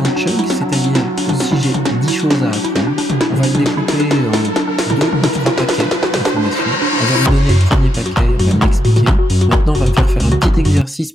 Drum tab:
CC |----------------|----------------|----------------|----------------|
HH |x-oxx-oxx-oxx-ox|x-oxx-oxx-oxx-ox|x-oxx-oxx-oxx-ox|x-oxx-ox--------|
CP |----------------|----------------|----------------|----------------|
SD |o---o---o---o---|o---o---o---o---|o-o-o-o-o-o-o-o-|oooooooo--------|
T2 |-----------o-o-o|-----------o-o-o|-----------o-o-o|----------------|
BD |----------------|----------------|----------------|----------------|

CC |x---------------|----------------|
HH |x-oxx-oxx-oxx-ox|x-oxx-oxx-oxx-ox|
CP |x---x---x---x---|x---x---x---x---|
SD |----------------|----------------|
T2 |-----------o-o-o|-----------o-o-o|
BD |o---o---o---o---|o---o---o---o---|